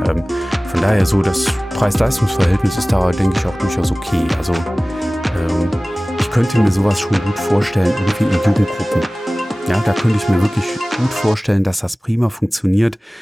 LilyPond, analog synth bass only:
\new Staff \with { instrumentName = "Analog synth bass" } { \clef bass \time 4/4 \key c \minor \tempo 4 = 127 r8 c,16 c,16 r8 ees,16 ees,16 r8 c,16 c,16 r8 g,,16 g,,16 | r8 c,16 c,16 r8 g,,16 c,16 r8 c,16 c,16 r8 c,16 c,16 | r8 c,16 c,16 r8 ees,16 ees,16 r8 ees,16 ees,16 r8 c,16 c,16 | r8 f,16 f,16 r8 f,,16 f,16 r8 f,16 f,16 r8 f,16 f,16 |
r8 f,16 f,16 r8 aes,16 aes,16 r8 f,16 f,16 r8 c,16 c,16 | r8 f,16 f,16 r8 f,,16 f,16 r8 f,16 f,16 r8 f,16 f,16 | }